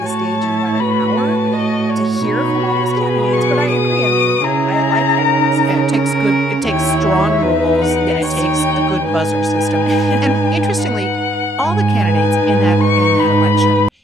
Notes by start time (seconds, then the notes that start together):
0.04 A2 F#4 C#5 A5
0.42 E4
0.79 F#4 B4 B5
1.17 A5
1.53 F#4 D#5
1.89 C#5
2.24 B2 D#4 B5
2.59 F#4
2.96 G#4 B4
3.33 C#6
3.68 G#4 B4 D#6
4.04 F#4
4.42 C#3 E4 G#4 A#5
5.17 D#4 A#4
5.92 C#4 A#4
6.65 D#2 E4 C#5 G5
7.04 E5
7.41 E2 D#4 B4
7.81 F#5
8.22 D#2 D#4 C#5 G5
9.07 G#2 D#4 B4 G#5
10.80 F#5
11.64 G#2 G#5
12.03 D#4 B4
12.43 G#2
12.81 D#4 B4 C#6
13.19 G#2 B5
13.57 D#4 B4